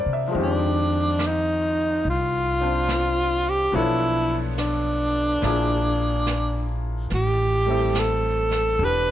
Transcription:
Already playing: upright piano E3 A#3 C4 D4 G4 A#4 C5 D5
0.06 upright bass C3
0.13 upright piano E5
0.28 upright piano F3 G#3
0.33 upright bass F2, upright piano D#3 C4, brush sweep
0.40 tenor saxophone D4, upright piano G4
1.19 snare, hi-hat pedal
1.27 tenor saxophone D#4
2.04 upright bass C2, brush sweep
2.10 tenor saxophone F4
2.61 upright piano C4 D4 F4 C5
2.89 snare, hi-hat pedal
3.50 tenor saxophone G4
3.72 upright bass B1, upright piano F3 B3 D4 C#5, tenor saxophone E4, brush sweep
3.77 upright piano A4
4.58 tenor saxophone D4, snare, hi-hat pedal
5.42 upright bass A#1, upright piano F3 A#3 D4 E4, brush sweep, snare
5.46 upright piano G#4
6.27 snare, hi-hat pedal
7.10 upright bass A1, tenor saxophone G4, brush sweep, snare
7.66 upright piano G3 A3 C4
7.70 upright piano E4 A4
7.95 snare, hi-hat pedal
7.99 tenor saxophone A4
8.51 snare
8.79 upright bass E1, upright piano D4, brush sweep
8.83 upright piano G4, tenor saxophone B4

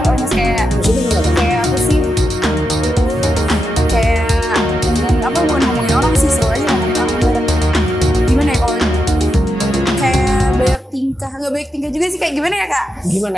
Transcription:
Already playing: analog synth pad F#3 C#4 D#4, soft synth lead D#4
0.05 analog synth bass B1, kick, closed hi-hat, mid tom
0.18 closed hi-hat
0.31 analog synth bass F#1, soft synth lead F#4, snare, closed hi-hat, high tom
0.45 closed hi-hat, high tom
0.58 analog synth bass B1, closed hi-hat
0.71 soft synth lead G#4, closed hi-hat, mid tom
0.84 analog synth bass D#2, fm electric piano F#3 A#3 D#4, analog synth pad F#3 A#3 D#4, soft synth lead A#4, kick, closed hi-hat, crash, tambourine
0.97 closed hi-hat
1.11 analog synth bass D#2, closed hi-hat, tambourine
1.24 analog synth bass D#2, soft synth lead F4, closed hi-hat, tambourine
1.37 analog synth bass D#2, snare, clap, closed hi-hat, tambourine
1.51 closed hi-hat, mid tom
1.64 analog synth bass D#2, fm electric piano A#3 D#4 F#4, soft synth lead F#4, closed hi-hat, mid tom, tambourine
1.77 analog synth bass A#1, closed hi-hat, tambourine
1.90 analog synth bass D#2, kick, closed hi-hat, tambourine
2.04 closed hi-hat
2.17 analog synth bass D#2, kick, closed hi-hat, mid tom, tambourine
2.30 closed hi-hat, tambourine
2.43 analog synth bass D#2, soft synth lead A#4, snare, clap, closed hi-hat, tambourine
2.57 closed hi-hat
2.70 analog synth bass D#2, closed hi-hat, tambourine
2.83 soft synth lead B4, closed hi-hat, tambourine
2.97 analog synth bass D#2, fm electric piano A#3 D#4 F#4, soft synth lead C#5, kick, closed hi-hat, tambourine
3.10 closed hi-hat
3.23 analog synth bass D#2, closed hi-hat, tambourine
3.36 analog synth bass D#2, soft synth lead G#4, closed hi-hat, tambourine
3.50 analog synth bass D#2, snare, clap, closed hi-hat, tambourine
3.63 closed hi-hat
3.76 analog synth bass D#2, fm electric piano A#3 D#4 F#4, soft synth lead A#4, closed hi-hat, mid tom, tambourine
3.89 analog synth bass A#1, closed hi-hat, tambourine
4.03 analog synth bass D#2, kick, closed hi-hat, tambourine
4.16 closed hi-hat
4.29 analog synth bass D#2, kick, closed hi-hat, tambourine
4.42 closed hi-hat, tambourine
4.56 analog synth bass D#2, soft synth lead F#4, snare, clap, closed hi-hat, tambourine
4.69 closed hi-hat
4.82 analog synth bass D#2, kick, closed hi-hat, tambourine
4.96 soft synth lead G#4, closed hi-hat, tambourine
5.09 analog synth bass D#2, fm electric piano A#3 D#4 F#4, soft synth lead A#4, kick, closed hi-hat, tambourine
5.22 closed hi-hat
5.35 analog synth bass D#2, closed hi-hat, tambourine
5.49 analog synth bass D#2, soft synth lead F4, closed hi-hat, tambourine
5.62 analog synth bass D#2, soft synth lead A#4, snare, clap, closed hi-hat, tambourine
5.75 closed hi-hat, mid tom
5.89 analog synth bass D#2, fm electric piano A#3 D#4 F#4, closed hi-hat, mid tom, tambourine
6.02 analog synth bass A#1, soft synth lead B4, closed hi-hat, tambourine
6.15 analog synth bass D#2, soft synth lead C#5, kick, closed hi-hat, tambourine
6.29 closed hi-hat
6.42 analog synth bass D#2, kick, closed hi-hat, mid tom, tambourine
6.55 soft synth lead G#4, closed hi-hat, tambourine
6.68 analog synth bass D#2, soft synth lead F#4, snare, clap, closed hi-hat, tambourine
6.82 closed hi-hat
6.95 analog synth bass D#2, closed hi-hat, tambourine
7.07 soft synth lead G#4, closed hi-hat, tambourine
7.21 analog synth bass D#2, fm electric piano A#3 D#4 F#4, soft synth lead A#4, kick, closed hi-hat, tambourine
7.35 closed hi-hat
7.48 analog synth bass D#2, closed hi-hat, tambourine
7.61 analog synth bass D#2, closed hi-hat, tambourine
7.74 analog synth bass D#2, soft synth lead F#4, snare, clap, closed hi-hat, tambourine
7.88 closed hi-hat
8.01 analog synth bass D#2, fm electric piano A#3 D#4 F#4, closed hi-hat, mid tom, tambourine
8.14 analog synth bass A#1, closed hi-hat, tambourine
8.27 analog synth bass D#2, soft synth lead A#4, kick, closed hi-hat, tambourine
8.41 snare, closed hi-hat
8.54 analog synth bass D#2, kick, closed hi-hat, tambourine
8.68 fm electric piano A#3 D#4 F#4, closed hi-hat, tambourine
8.81 analog synth bass D#2, soft synth lead F#4, snare, clap, closed hi-hat, tambourine
8.94 closed hi-hat
9.07 analog synth bass D#2, fm electric piano A#3 D#4 F#4, kick, closed hi-hat, tambourine
9.20 soft synth lead G#4, closed hi-hat, tambourine
9.34 analog synth bass C#2, synth arpeggio sound C#3, fm electric piano F#3 G#3 C#4, analog synth pad F#3 G#3 C#4, soft synth lead A#4, kick, closed hi-hat, tambourine
9.47 closed hi-hat
9.60 analog synth bass C#2, synth arpeggio sound G#3, closed hi-hat, tambourine
9.73 analog synth bass C#2, soft synth lead F4, closed hi-hat, tambourine
9.87 analog synth bass C#2, synth arpeggio sound C#3, snare, clap, closed hi-hat, tambourine
10.00 closed hi-hat, mid tom
10.13 analog synth bass C#2, fm electric piano G#3 C#4 F#4, synth arpeggio sound C#4, soft synth lead F#4, closed hi-hat, mid tom, tambourine
10.27 analog synth bass G#1, closed hi-hat, tambourine
10.40 analog synth bass C#2, synth arpeggio sound C#3, kick, closed hi-hat, tambourine
10.53 closed hi-hat
10.66 analog synth bass C#2, synth arpeggio sound F#4, kick, closed hi-hat, mid tom, tambourine

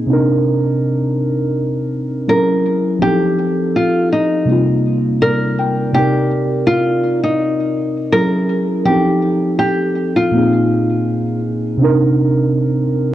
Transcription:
Already playing: synth keys A#2 A#3 C4 D#4 G#4
0.07 synth keys C3 C4 D4
0.12 synth keys D#4 A#4
2.27 synth keys F#3 C#4 E4 G#4 A4, nylon-string guitar A#4
2.37 synth keys A#4
2.99 synth keys F3 C4 D#4, nylon-string guitar G4
3.04 synth keys G4 A4
3.76 nylon-string guitar F4
4.13 nylon-string guitar D#4
4.45 synth keys C3 G3 A#3 C4
4.50 synth keys D#4 F4
5.22 nylon-string guitar A#4, synth keys D5
5.59 synth keys G5
5.92 synth keys C3 C4 D5, nylon-string guitar G4
5.97 synth keys D#4 A#4
6.67 nylon-string guitar F4
7.23 nylon-string guitar D#4
8.12 synth keys F#3 C#4 E4 G#4 A#4, nylon-string guitar A#4
8.85 synth keys F3 C4 D#4, nylon-string guitar G4
8.90 synth keys G4 A4
9.59 nylon-string guitar G4
10.16 nylon-string guitar F4
10.31 synth keys A#2 A#3 C4
10.36 synth keys D#4 G#4
11.77 synth keys C3 C4 D4
11.82 synth keys D#4 A#4

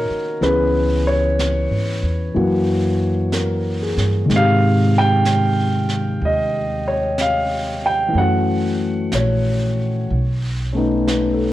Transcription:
Already playing: grand piano D#3 A#3 C#4 D#4 F#4 A#4 C#5 D#5
0.10 muted upright bass stroke
0.41 upright bass C#2, grand piano E3 B3 C#4 G#4 B4, brush sweep, snare
1.07 grand piano C#5
1.39 brush sweep, snare, hi-hat pedal
1.71 upright bass G#2
2.03 upright bass E2
2.34 upright bass F#2, grand piano E3 F#3 A#3 F#4, brush sweep
3.32 grand piano A#4, brush sweep, snare, hi-hat pedal
3.82 grand piano G#4
3.97 upright bass G2, snare
4.26 upright bass G#2, grand piano D#3 G#3
4.30 grand piano C3, brush sweep, snare
4.36 grand piano G4 F5
4.98 grand piano G5
5.26 brush sweep, snare, hi-hat pedal
5.89 snare
6.21 upright bass D#2, grand piano D#5, brush sweep
6.88 grand piano C#5
7.18 grand piano F5, brush sweep, snare, hi-hat pedal
7.86 grand piano G5
8.09 grand piano E3 A3
8.15 upright bass F#2, grand piano C#4 F#5, brush sweep
8.20 grand piano F#4
9.12 upright bass A#1, grand piano C#5, brush sweep, snare, hi-hat pedal
10.10 upright bass B1, brush sweep
10.73 grand piano A3 B3 C#4
10.77 grand piano D#4
11.08 grand piano B4, brush sweep, snare, hi-hat pedal
11.33 grand piano A4

